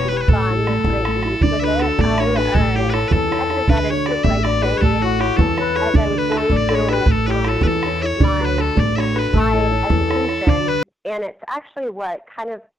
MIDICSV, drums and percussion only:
0, 0, Header, 1, 2, 480
1, 0, Start_track
1, 0, Tempo, 376884
1, 369, Time_signature, 6, 3, 24, 8
1, 13792, End_track
2, 0, Start_track
2, 0, Title_t, "Bodhran"
2, 360, Note_on_c, 9, 64, 85
2, 487, Note_off_c, 9, 64, 0
2, 855, Note_on_c, 9, 64, 63
2, 983, Note_off_c, 9, 64, 0
2, 1075, Note_on_c, 9, 64, 91
2, 1203, Note_off_c, 9, 64, 0
2, 1339, Note_on_c, 9, 64, 82
2, 1467, Note_off_c, 9, 64, 0
2, 1562, Note_on_c, 9, 64, 58
2, 1689, Note_off_c, 9, 64, 0
2, 1797, Note_on_c, 9, 64, 71
2, 1924, Note_off_c, 9, 64, 0
2, 2286, Note_on_c, 9, 64, 59
2, 2413, Note_off_c, 9, 64, 0
2, 2531, Note_on_c, 9, 64, 98
2, 2658, Note_off_c, 9, 64, 0
2, 2775, Note_on_c, 9, 64, 68
2, 2903, Note_off_c, 9, 64, 0
2, 3003, Note_on_c, 9, 64, 50
2, 3130, Note_off_c, 9, 64, 0
2, 3245, Note_on_c, 9, 64, 79
2, 3372, Note_off_c, 9, 64, 0
2, 3741, Note_on_c, 9, 64, 71
2, 3868, Note_off_c, 9, 64, 0
2, 3963, Note_on_c, 9, 64, 100
2, 4090, Note_off_c, 9, 64, 0
2, 4109, Note_on_c, 9, 64, 25
2, 4230, Note_off_c, 9, 64, 0
2, 4230, Note_on_c, 9, 64, 65
2, 4358, Note_off_c, 9, 64, 0
2, 4459, Note_on_c, 9, 64, 54
2, 4586, Note_off_c, 9, 64, 0
2, 4683, Note_on_c, 9, 64, 76
2, 4811, Note_off_c, 9, 64, 0
2, 5170, Note_on_c, 9, 64, 64
2, 5297, Note_off_c, 9, 64, 0
2, 5404, Note_on_c, 9, 64, 96
2, 5532, Note_off_c, 9, 64, 0
2, 5535, Note_on_c, 9, 64, 20
2, 5662, Note_off_c, 9, 64, 0
2, 5663, Note_on_c, 9, 64, 64
2, 5790, Note_off_c, 9, 64, 0
2, 5899, Note_on_c, 9, 64, 42
2, 6026, Note_off_c, 9, 64, 0
2, 6141, Note_on_c, 9, 64, 73
2, 6268, Note_off_c, 9, 64, 0
2, 6631, Note_on_c, 9, 64, 65
2, 6759, Note_off_c, 9, 64, 0
2, 6861, Note_on_c, 9, 64, 96
2, 6979, Note_off_c, 9, 64, 0
2, 6979, Note_on_c, 9, 64, 25
2, 7102, Note_off_c, 9, 64, 0
2, 7102, Note_on_c, 9, 64, 66
2, 7229, Note_off_c, 9, 64, 0
2, 7333, Note_on_c, 9, 64, 55
2, 7461, Note_off_c, 9, 64, 0
2, 7576, Note_on_c, 9, 64, 92
2, 7703, Note_off_c, 9, 64, 0
2, 8048, Note_on_c, 9, 64, 63
2, 8175, Note_off_c, 9, 64, 0
2, 8275, Note_on_c, 9, 64, 90
2, 8403, Note_off_c, 9, 64, 0
2, 8406, Note_on_c, 9, 64, 22
2, 8518, Note_off_c, 9, 64, 0
2, 8518, Note_on_c, 9, 64, 78
2, 8646, Note_off_c, 9, 64, 0
2, 8769, Note_on_c, 9, 64, 60
2, 8896, Note_off_c, 9, 64, 0
2, 8994, Note_on_c, 9, 64, 82
2, 9121, Note_off_c, 9, 64, 0
2, 9482, Note_on_c, 9, 64, 67
2, 9609, Note_off_c, 9, 64, 0
2, 9696, Note_on_c, 9, 64, 94
2, 9823, Note_off_c, 9, 64, 0
2, 9843, Note_on_c, 9, 64, 22
2, 9969, Note_off_c, 9, 64, 0
2, 9969, Note_on_c, 9, 64, 72
2, 10096, Note_off_c, 9, 64, 0
2, 10448, Note_on_c, 9, 64, 91
2, 10575, Note_off_c, 9, 64, 0
2, 10930, Note_on_c, 9, 64, 61
2, 11058, Note_off_c, 9, 64, 0
2, 11171, Note_on_c, 9, 64, 85
2, 11298, Note_off_c, 9, 64, 0
2, 11299, Note_on_c, 9, 64, 21
2, 11426, Note_off_c, 9, 64, 0
2, 11442, Note_on_c, 9, 64, 63
2, 11569, Note_off_c, 9, 64, 0
2, 11666, Note_on_c, 9, 64, 55
2, 11793, Note_off_c, 9, 64, 0
2, 11889, Note_on_c, 9, 64, 66
2, 12016, Note_off_c, 9, 64, 0
2, 12609, Note_on_c, 9, 64, 87
2, 12734, Note_off_c, 9, 64, 0
2, 12734, Note_on_c, 9, 64, 20
2, 12862, Note_off_c, 9, 64, 0
2, 12871, Note_on_c, 9, 64, 66
2, 12998, Note_off_c, 9, 64, 0
2, 13103, Note_on_c, 9, 64, 47
2, 13231, Note_off_c, 9, 64, 0
2, 13335, Note_on_c, 9, 64, 80
2, 13463, Note_off_c, 9, 64, 0
2, 13792, End_track
0, 0, End_of_file